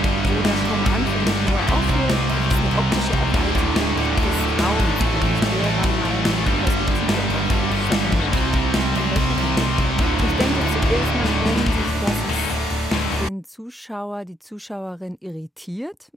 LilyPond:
<<
  \new Staff \with { instrumentName = "Distorted electric guitar" } { \clef bass \time 4/4 \key g \mixolydian \tempo 4 = 144 <g, d g>4 <g, d g>4. <g, d g>4 r8 | <c g c'>4. <c g c'>4. <c g c'>4 | <d, a, d>4. <d, a, d>4. <d, a, d>4 | <a, e a>4. <a, e a>4. <a, e a>8 <g, d g>8~ |
<g, d g>4 <g, d g>4. <g, d g>4 r8 | <c g c'>4. <c g c'>4. <c g c'>4 | <d, a, d>4. <d, a, d>4. <d, a, d>4 | <d, a, d>8 r4 <d, a, d>8 r4 <d, a, d>8 r8 | }
  \new Staff \with { instrumentName = "Distorted electric guitar" } { \clef bass \time 4/4 \key g \mixolydian <g, d g>8 <g, d g>8 <g, d g>8 <g, d g>8 <g, d g>8 <g, d g>8 <g, d g>8 <g, d g>8 | <c g c'>8 <c g c'>8 <c g c'>8 <c g c'>8 <c g c'>8 <c g c'>8 <c g c'>8 <c g c'>8 | <d, a, d>8 <d, a, d>8 <d, a, d>8 <d, a, d>8 <d, a, d>8 <d, a, d>8 <d, a, d>8 <d, a, d>8 | <a, e a>8 <a, e a>8 <a, e a>8 <a, e a>8 <a, e a>8 <a, e a>8 <a, e a>8 <g, d g>8 |
<g, d g>8 <g, d g>8 <g, d g>8 <g, d g>8 <g, d g>8 <g, d g>8 <g, d g>8 <g, d g>8 | <c g c'>8 <c g c'>8 <c g c'>8 <c g c'>8 <c g c'>8 <c g c'>8 <c g c'>8 <c g c'>8 | <d, a, d>8 <d, a, d>8 <d, a, d>8 <d, a, d>8 <d, a, d>8 <d, a, d>8 <d, a, d>8 <d, a, d>8 | <d, a, d>4 <d, a, d>8 <d, a, d>8 <d, a, d>4 <d, a, d>8 <d, a, d>8 | }
  \new Staff \with { instrumentName = "Overdriven electric guitar" } { \clef bass \time 4/4 \key g \mixolydian <g, d g>2.~ <g, d g>8 r8 | <c g c'>1 | <d, a, d>1 | <a, e a>2.~ <a, e a>8 <g, d g>8~ |
<g, d g>2.~ <g, d g>8 r8 | <c g c'>1 | <d, a, d>1 | r1 | }
  \new Staff \with { instrumentName = "Picked electric bass" } { \clef bass \time 4/4 \key g \mixolydian g,,8 g,,8 g,,8 g,,8 g,,8 g,,8 g,,8 g,,8 | c,8 c,8 c,8 c,8 c,8 c,8 c,8 c,8 | d,,8 d,,8 d,,8 d,,8 d,,8 d,,8 d,,8 gis,,8 | a,,8 a,,8 a,,8 a,,8 a,,8 a,,8 a,,8 g,,8 |
g,,8 g,,8 g,,8 g,,8 g,,8 g,,8 g,,8 g,,8 | c,8 c,8 c,8 c,8 c,8 c,8 c,8 c,8 | d,,8 d,,8 d,,8 d,,8 d,,8 d,,8 d,,8 d,,8 | d,,8 d,,8 a,,8 d,,8 d,,8 d,,8 d,,8 d,,8 | }
  \new DrumStaff \with { instrumentName = "Drums" } \drummode { \time 4/4 <cymc bd>8 <cymc bd>8 <cymc sn>8 cymc8 <cymc bd>8 cymc8 <cymc sn>8 <cymc bd>8 | <cymc bd>8 <cymc bd>8 <cymc sn>8 cymc8 <cymc bd>8 cymc8 <cymc sn>8 <cymc bd>8 | <cymc bd>8 <cymc bd>8 <cymc sn>8 cymc8 <cymc bd>8 cymc8 <cymc sn>8 <cymc bd>8 | <cymc bd>8 <cymc bd>8 <cymc sn>8 cymc8 <cymc bd>8 cymc8 <cymc sn>8 <cymc bd>8 |
<cymc bd>8 <cymc bd>8 <cymc sn>8 cymc8 <cymc bd>8 cymc8 <cymc sn>8 <cymc bd>8 | <cymc bd>8 <cymc bd>8 <cymc sn>8 cymc8 <cymc bd>8 cymc8 <cymc sn>8 <cymc bd>8 | <cymc bd>8 <cymc bd>8 <cymc sn>8 cymc8 <cymc bd>8 cymc8 sn8 sn16 sn16 | <hho bd>8 hho8 <hho sn>8 hho8 hho8 hho8 <hho sn>8 hho8 | }
>>